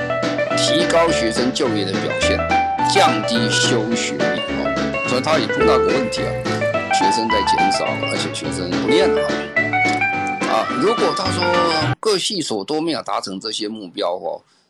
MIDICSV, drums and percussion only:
0, 0, Header, 1, 2, 480
1, 0, Start_track
1, 0, Key_signature, 1, "major"
1, 0, Tempo, 282885
1, 1826, Time_signature, 4, 2, 24, 8
1, 20251, End_track
2, 0, Start_track
2, 0, Title_t, "Drums"
2, 380, Note_on_c, 9, 38, 70
2, 380, Note_on_c, 9, 42, 55
2, 549, Note_off_c, 9, 38, 0
2, 549, Note_off_c, 9, 42, 0
2, 662, Note_on_c, 9, 46, 37
2, 832, Note_off_c, 9, 46, 0
2, 865, Note_on_c, 9, 46, 45
2, 1034, Note_off_c, 9, 46, 0
2, 1346, Note_on_c, 9, 38, 69
2, 1346, Note_on_c, 9, 42, 53
2, 1516, Note_off_c, 9, 38, 0
2, 1516, Note_off_c, 9, 42, 0
2, 1622, Note_on_c, 9, 46, 37
2, 1792, Note_off_c, 9, 46, 0
2, 1826, Note_on_c, 9, 46, 44
2, 1996, Note_off_c, 9, 46, 0
2, 2306, Note_on_c, 9, 38, 67
2, 2306, Note_on_c, 9, 42, 50
2, 2476, Note_off_c, 9, 38, 0
2, 2476, Note_off_c, 9, 42, 0
2, 2599, Note_on_c, 9, 46, 36
2, 2769, Note_off_c, 9, 46, 0
2, 2794, Note_on_c, 9, 46, 47
2, 2963, Note_off_c, 9, 46, 0
2, 3278, Note_on_c, 9, 38, 66
2, 3278, Note_on_c, 9, 42, 52
2, 3448, Note_off_c, 9, 38, 0
2, 3448, Note_off_c, 9, 42, 0
2, 3558, Note_on_c, 9, 46, 39
2, 3728, Note_off_c, 9, 46, 0
2, 3762, Note_on_c, 9, 46, 43
2, 3932, Note_off_c, 9, 46, 0
2, 4233, Note_on_c, 9, 38, 70
2, 4233, Note_on_c, 9, 42, 53
2, 4402, Note_off_c, 9, 38, 0
2, 4402, Note_off_c, 9, 42, 0
2, 4723, Note_on_c, 9, 46, 45
2, 4893, Note_off_c, 9, 46, 0
2, 5202, Note_on_c, 9, 38, 70
2, 5202, Note_on_c, 9, 42, 57
2, 5372, Note_off_c, 9, 38, 0
2, 5372, Note_off_c, 9, 42, 0
2, 5491, Note_on_c, 9, 46, 35
2, 5661, Note_off_c, 9, 46, 0
2, 5685, Note_on_c, 9, 46, 44
2, 5855, Note_off_c, 9, 46, 0
2, 6160, Note_on_c, 9, 38, 67
2, 6160, Note_on_c, 9, 42, 53
2, 6330, Note_off_c, 9, 38, 0
2, 6330, Note_off_c, 9, 42, 0
2, 6443, Note_on_c, 9, 46, 36
2, 6612, Note_off_c, 9, 46, 0
2, 6641, Note_on_c, 9, 46, 45
2, 6810, Note_off_c, 9, 46, 0
2, 7120, Note_on_c, 9, 38, 67
2, 7120, Note_on_c, 9, 42, 55
2, 7289, Note_off_c, 9, 38, 0
2, 7289, Note_off_c, 9, 42, 0
2, 7406, Note_on_c, 9, 46, 36
2, 7576, Note_off_c, 9, 46, 0
2, 7600, Note_on_c, 9, 46, 40
2, 7770, Note_off_c, 9, 46, 0
2, 8081, Note_on_c, 9, 38, 71
2, 8081, Note_on_c, 9, 42, 53
2, 8250, Note_off_c, 9, 38, 0
2, 8250, Note_off_c, 9, 42, 0
2, 8361, Note_on_c, 9, 46, 39
2, 8531, Note_off_c, 9, 46, 0
2, 8554, Note_on_c, 9, 46, 45
2, 8724, Note_off_c, 9, 46, 0
2, 9034, Note_on_c, 9, 38, 64
2, 9034, Note_on_c, 9, 42, 55
2, 9203, Note_off_c, 9, 38, 0
2, 9203, Note_off_c, 9, 42, 0
2, 9313, Note_on_c, 9, 46, 37
2, 9482, Note_off_c, 9, 46, 0
2, 9514, Note_on_c, 9, 46, 43
2, 9684, Note_off_c, 9, 46, 0
2, 9984, Note_on_c, 9, 38, 68
2, 9984, Note_on_c, 9, 42, 54
2, 10153, Note_off_c, 9, 38, 0
2, 10153, Note_off_c, 9, 42, 0
2, 10465, Note_on_c, 9, 46, 46
2, 10635, Note_off_c, 9, 46, 0
2, 10945, Note_on_c, 9, 38, 67
2, 10945, Note_on_c, 9, 42, 54
2, 11115, Note_off_c, 9, 38, 0
2, 11115, Note_off_c, 9, 42, 0
2, 11232, Note_on_c, 9, 46, 37
2, 11401, Note_off_c, 9, 46, 0
2, 11431, Note_on_c, 9, 46, 42
2, 11601, Note_off_c, 9, 46, 0
2, 11907, Note_on_c, 9, 38, 69
2, 11907, Note_on_c, 9, 42, 51
2, 12077, Note_off_c, 9, 38, 0
2, 12077, Note_off_c, 9, 42, 0
2, 12190, Note_on_c, 9, 46, 37
2, 12360, Note_off_c, 9, 46, 0
2, 12396, Note_on_c, 9, 46, 45
2, 12566, Note_off_c, 9, 46, 0
2, 12870, Note_on_c, 9, 38, 67
2, 12870, Note_on_c, 9, 42, 55
2, 13040, Note_off_c, 9, 38, 0
2, 13040, Note_off_c, 9, 42, 0
2, 13345, Note_on_c, 9, 46, 43
2, 13515, Note_off_c, 9, 46, 0
2, 13829, Note_on_c, 9, 38, 64
2, 13829, Note_on_c, 9, 42, 53
2, 13998, Note_off_c, 9, 38, 0
2, 13998, Note_off_c, 9, 42, 0
2, 14320, Note_on_c, 9, 46, 47
2, 14490, Note_off_c, 9, 46, 0
2, 14798, Note_on_c, 9, 38, 66
2, 14798, Note_on_c, 9, 42, 55
2, 14967, Note_off_c, 9, 38, 0
2, 14967, Note_off_c, 9, 42, 0
2, 15076, Note_on_c, 9, 46, 35
2, 15246, Note_off_c, 9, 46, 0
2, 15273, Note_on_c, 9, 46, 43
2, 15442, Note_off_c, 9, 46, 0
2, 15760, Note_on_c, 9, 38, 64
2, 15760, Note_on_c, 9, 42, 54
2, 15929, Note_off_c, 9, 38, 0
2, 15929, Note_off_c, 9, 42, 0
2, 16228, Note_on_c, 9, 46, 46
2, 16397, Note_off_c, 9, 46, 0
2, 16707, Note_on_c, 9, 38, 66
2, 16707, Note_on_c, 9, 42, 56
2, 16877, Note_off_c, 9, 38, 0
2, 16877, Note_off_c, 9, 42, 0
2, 17190, Note_on_c, 9, 46, 42
2, 17360, Note_off_c, 9, 46, 0
2, 17665, Note_on_c, 9, 38, 66
2, 17665, Note_on_c, 9, 42, 51
2, 17835, Note_off_c, 9, 38, 0
2, 17835, Note_off_c, 9, 42, 0
2, 17951, Note_on_c, 9, 46, 36
2, 18121, Note_off_c, 9, 46, 0
2, 18147, Note_on_c, 9, 46, 46
2, 18317, Note_off_c, 9, 46, 0
2, 18623, Note_on_c, 9, 38, 68
2, 18623, Note_on_c, 9, 42, 53
2, 18792, Note_off_c, 9, 38, 0
2, 18792, Note_off_c, 9, 42, 0
2, 18905, Note_on_c, 9, 46, 36
2, 19075, Note_off_c, 9, 46, 0
2, 19090, Note_on_c, 9, 51, 65
2, 19260, Note_off_c, 9, 51, 0
2, 19577, Note_on_c, 9, 44, 53
2, 19577, Note_on_c, 9, 51, 70
2, 19735, Note_on_c, 9, 38, 29
2, 19747, Note_off_c, 9, 44, 0
2, 19747, Note_off_c, 9, 51, 0
2, 19898, Note_off_c, 9, 38, 0
2, 19898, Note_on_c, 9, 38, 43
2, 20056, Note_on_c, 9, 51, 65
2, 20068, Note_off_c, 9, 38, 0
2, 20226, Note_off_c, 9, 51, 0
2, 20251, End_track
0, 0, End_of_file